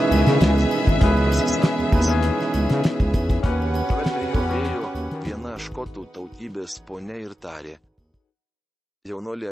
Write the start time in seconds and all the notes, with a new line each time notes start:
Already playing: B2 D#3 E3 G#3 B3 C#4 D#4 E4 G#4 B4 C#5 E5
0.11 C#2, closed hi-hat, triangle
0.26 C#3, snare, closed hi-hat, muted triangle
0.40 C#2, snare, closed hi-hat, muted triangle
0.57 closed hi-hat, muted triangle
0.71 open hi-hat, triangle
0.86 G#1, kick, closed hi-hat, muted triangle
1.01 C#2 E3 C#4 G#4 B4, kick, closed hi-hat, muted triangle
1.17 muted triangle
1.32 closed hi-hat, triangle
1.48 D#2, closed hi-hat, muted triangle
1.62 snare, closed hi-hat, muted triangle
1.79 D#2, muted triangle
1.92 D#2 D#4 E4 G#4 B4, kick, open hi-hat, triangle
2.08 C#4 G#4 C#5 E5, closed hi-hat, muted triangle
2.23 closed hi-hat, muted triangle
2.41 snare, muted triangle
2.54 C#2, closed hi-hat, triangle
2.69 C#3, snare, closed hi-hat, muted triangle
2.84 snare, closed hi-hat, muted triangle
3.00 C#2, kick, closed hi-hat, muted triangle
3.14 E2, kick, closed hi-hat, triangle
3.29 kick, closed hi-hat, muted triangle
3.43 D#2 C#3 B3 C#4 F#4 G4 B4 F#5, kick, closed hi-hat, muted triangle
3.62 muted triangle
3.74 closed hi-hat, triangle
3.90 E2, kick, closed hi-hat, muted triangle
4.04 snare, closed hi-hat, muted triangle
4.21 E2, closed hi-hat, muted triangle
4.33 E2 C#4 F#4 G4 B4, kick, open hi-hat, triangle
4.49 C#4 F#4 G4 B4, closed hi-hat, muted triangle
4.64 closed hi-hat, muted triangle
4.82 snare, muted triangle
4.95 D#2, closed hi-hat, triangle
5.11 D#3, closed hi-hat, muted triangle
5.25 D#2, snare, closed hi-hat, muted triangle
5.42 muted triangle
5.53 G#1 D#3 B3 D#4 F#4 G#4 A#4 B4 F#5, closed hi-hat, triangle
5.62 B4
5.71 kick, closed hi-hat, muted triangle
5.86 kick, closed hi-hat, muted triangle
6.03 muted triangle
6.16 closed hi-hat, triangle
6.32 A1, kick, closed hi-hat, muted triangle
6.47 snare, closed hi-hat, muted triangle
6.63 A1, muted triangle
6.74 A1 D#4 F#4 G#4 C#5, kick, closed hi-hat, triangle
6.90 D#4 F#4 G#4 A4, closed hi-hat, muted triangle
7.00 B4
7.07 closed hi-hat, muted triangle
7.23 closed hi-hat, muted triangle
7.38 G#1, closed hi-hat, triangle
7.53 G#2, closed hi-hat, muted triangle
7.67 G#1, snare, closed hi-hat, muted triangle
7.84 kick, closed hi-hat, muted triangle
7.98 D#2, kick, closed hi-hat, triangle
8.14 kick, closed hi-hat, muted triangle